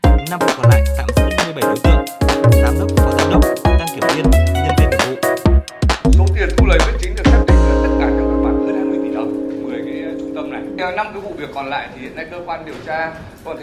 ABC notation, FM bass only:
X:1
M:4/4
L:1/16
Q:"Swing 16ths" 1/4=133
K:Bbm
V:1 name="FM bass" clef=bass
B,,, z4 B,, D,,6 z4 | B,,, z4 B,, D,,2 F,,4- F,, B,,, z2 | D,, z4 A,,, _F,,6 z4 | D,, z4 A,,, _F,,2 A,,,2 A,,,6 |
B,,, z B,,,8- B,,,2 z4 | z16 |]